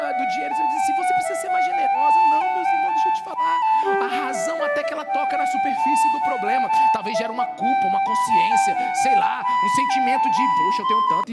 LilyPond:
\new Staff \with { instrumentName = "Flute" } { \time 4/4 \key g \major \tempo 4 = 64 fis''8 a''16 g''16 fis''16 e''16 fis''16 g''16 a''8 fis''16 g''16 a''8 b''16 a''16 | g'16 fis''16 e''16 d''16 e''16 g''16 fis''16 g''16 a''8 fis''16 g''16 a''8 e''16 fis''16 | g''8 b''16 a''16 g''16 fis''16 g''16 a''16 b''8 g''16 a''16 b''8 c'''16 b''16 | }